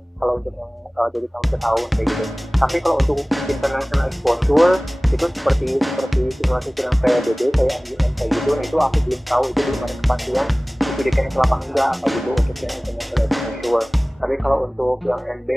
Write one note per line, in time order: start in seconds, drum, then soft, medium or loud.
1.44 kick loud
1.44 closed hi-hat medium
1.61 closed hi-hat medium
1.77 closed hi-hat medium
1.92 kick loud
1.92 closed hi-hat medium
2.07 snare loud
2.24 closed hi-hat medium
2.38 closed hi-hat medium
2.54 kick medium
2.54 closed hi-hat medium
2.69 closed hi-hat loud
2.85 closed hi-hat medium
3.00 kick loud
3.00 closed hi-hat medium
3.17 closed hi-hat medium
3.31 snare loud
3.49 closed hi-hat medium
3.63 closed hi-hat medium
3.81 closed hi-hat soft
3.94 kick loud
3.94 closed hi-hat medium
4.12 closed hi-hat medium
4.27 closed hi-hat medium
4.42 kick medium
4.42 closed hi-hat soft
4.57 snare loud
4.73 closed hi-hat medium
4.88 closed hi-hat medium
5.04 kick medium
5.04 closed hi-hat medium
5.19 closed hi-hat loud
5.35 snare soft
5.35 closed hi-hat medium
5.50 kick loud
5.50 closed hi-hat medium
5.67 closed hi-hat soft
5.81 snare loud
5.99 closed hi-hat medium
6.13 kick loud
6.13 closed hi-hat medium
6.31 closed hi-hat soft
6.44 kick loud
6.44 closed hi-hat medium
6.61 closed hi-hat medium
6.77 closed hi-hat medium
6.92 kick loud
6.92 closed hi-hat medium
7.07 snare loud
7.24 closed hi-hat medium
7.38 closed hi-hat medium
7.54 kick medium
7.54 closed hi-hat medium
7.70 closed hi-hat loud
7.85 closed hi-hat medium
8.00 kick loud
8.00 closed hi-hat medium
8.17 closed hi-hat medium
8.31 snare loud
8.49 closed hi-hat medium
8.63 closed hi-hat medium
8.80 closed hi-hat soft
8.94 kick loud
8.94 closed hi-hat medium
9.11 closed hi-hat medium
9.27 closed hi-hat medium
9.43 closed hi-hat soft
9.57 snare loud
9.73 closed hi-hat medium
9.88 closed hi-hat medium
10.04 kick medium
10.04 closed hi-hat medium
10.19 closed hi-hat loud
10.35 snare soft
10.35 closed hi-hat medium
10.50 kick loud
10.50 closed hi-hat medium
10.67 closed hi-hat medium
10.81 snare loud
10.99 closed hi-hat medium
11.13 kick loud
11.13 closed hi-hat medium
11.30 closed hi-hat soft
11.44 kick loud
11.44 closed hi-hat medium
11.61 closed hi-hat soft
11.77 closed hi-hat medium
11.93 closed hi-hat medium
12.06 snare loud
12.37 kick loud
12.37 closed hi-hat medium
12.56 closed hi-hat medium
12.69 closed hi-hat loud
12.85 closed hi-hat soft
13.00 closed hi-hat medium
13.17 kick medium
13.17 closed hi-hat medium
13.31 snare loud
13.63 closed hi-hat medium
13.81 closed hi-hat soft
13.94 kick loud
13.94 closed hi-hat medium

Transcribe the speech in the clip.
kalau untuk yang uh, dari tahun ke tahun kayak gitu. Tapi kalau untuk international exposure itu seperti seperti simulasi sedang PBB kayak MGM kayak gitu nah itu aku belum tahu itu belum ada kepastian itu di cancel apa enggak apa gitu untuk yang international exposure tapi kalau untuk yang NB